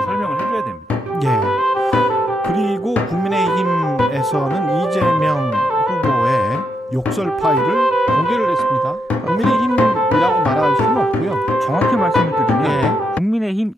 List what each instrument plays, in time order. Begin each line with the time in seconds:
0.05 muted trumpet B4, frame drum
0.23 muted trumpet C5
0.39 frame drum
0.56 frame drum
0.90 frame drum
1.06 harp G4, muted trumpet G4, frame drum
1.24 muted trumpet A4, harp A4, frame drum
1.42 harp B4, muted trumpet B4, frame drum
1.58 harp C5, muted trumpet C5
1.75 muted trumpet G4, harp G4, frame drum
1.92 muted trumpet B4, harp B4, frame drum
2.09 muted trumpet A4, harp A4, frame drum
2.27 muted trumpet G4, harp G4, frame drum
2.44 frame drum
2.63 harp A4
2.79 frame drum
2.96 frame drum
3.12 muted trumpet G4, harp G4, frame drum
3.30 muted trumpet A4, harp A4, frame drum
3.46 harp B4, muted trumpet B4, frame drum
3.65 harp C5, muted trumpet C5
3.81 muted trumpet G4, frame drum
3.99 harp B4, muted trumpet B4, frame drum
4.16 muted trumpet A4, harp A4, frame drum
4.31 harp G4, muted trumpet G4
4.39 muted trumpet F4
4.46 muted trumpet G4, harp G4
4.51 frame drum
4.68 harp C5, frame drum
4.84 muted trumpet D5, frame drum
5.01 muted trumpet C5, harp C5, frame drum
5.19 harp C5, muted trumpet C5, frame drum
5.35 muted trumpet D5, harp D5, frame drum
5.52 muted trumpet C5, harp C5, frame drum
5.70 muted trumpet A4, harp A4
5.87 muted trumpet B4, harp B4, frame drum
6.03 muted trumpet C5, harp C5, frame drum
6.21 frame drum
6.38 frame drum
6.54 harp A4, frame drum
6.89 frame drum
7.06 frame drum
7.24 harp G4, muted trumpet G4
7.40 harp A4, muted trumpet A4, frame drum
7.56 harp B4, muted trumpet B4, frame drum
7.73 harp C5, muted trumpet C5
7.91 harp B4, muted trumpet B4, frame drum
8.07 harp C5, muted trumpet C5, frame drum
8.22 harp B4, muted trumpet B4
8.39 muted trumpet C5, harp C5
8.59 frame drum
8.76 frame drum
9.10 frame drum
9.26 harp B4, muted trumpet B4
9.43 harp C5, muted trumpet C5, frame drum
9.49 harp C5
9.56 harp C5
9.68 harp B4, muted trumpet B4
9.78 muted trumpet C5, harp C5, frame drum
9.95 muted trumpet A4, harp A4, frame drum
10.11 harp B4, muted trumpet B4, frame drum
10.29 muted trumpet A4, harp A4
10.45 muted trumpet G4, harp G4, frame drum
10.62 muted trumpet B4, harp B4
10.79 harp A4, muted trumpet A4, frame drum
10.96 muted trumpet G4, harp G4, frame drum
11.13 frame drum
11.31 harp B4, muted trumpet B4
11.48 muted trumpet C5, harp C5, frame drum
11.70 muted trumpet B4 C5
11.81 muted trumpet C5, harp C5, frame drum
11.97 muted trumpet A4, harp A4, frame drum
12.14 muted trumpet B4, harp B4, frame drum
12.32 muted trumpet A4, harp A4, frame drum
12.48 harp G4, muted trumpet G4, frame drum
12.66 muted trumpet B4, harp B4
12.82 muted trumpet A4, harp A4, frame drum
12.99 muted trumpet G4, harp G4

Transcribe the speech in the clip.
설명을 해줘야 됩니다. 예. 그리고 국민의힘에서는 이재명 후보의 욕설 파일을 공개를 했습니다. 그러니까 국민의힘이라고 말할 수는 없고요. 정확히 말씀을 드리면 예. 국민의힘